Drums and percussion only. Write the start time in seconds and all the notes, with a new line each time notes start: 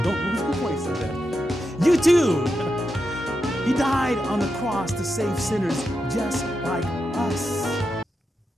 0.04 kick, closed hi-hat
0.37 closed hi-hat
0.53 kick, snare, closed hi-hat
0.84 closed hi-hat
0.94 snare
1.01 kick, closed hi-hat
1.33 closed hi-hat
1.50 kick, snare, closed hi-hat
1.83 closed hi-hat
1.90 snare
1.98 kick, closed hi-hat
2.31 closed hi-hat
2.46 kick, snare, closed hi-hat
2.78 closed hi-hat
2.87 snare
2.95 kick, closed hi-hat
3.26 closed hi-hat
3.43 kick, snare, closed hi-hat
3.76 closed hi-hat
3.84 snare
3.92 kick, closed hi-hat
4.24 closed hi-hat
4.41 kick, snare, closed hi-hat
4.72 closed hi-hat
4.89 kick, closed hi-hat
5.20 closed hi-hat
5.38 kick, snare
5.69 snare
5.78 snare
5.86 kick, closed hi-hat
6.18 closed hi-hat
6.34 kick, snare, closed hi-hat
6.65 closed hi-hat
6.82 kick, closed hi-hat
7.14 closed hi-hat
7.30 kick, snare, closed hi-hat
7.64 closed hi-hat
7.72 snare
7.80 kick, closed hi-hat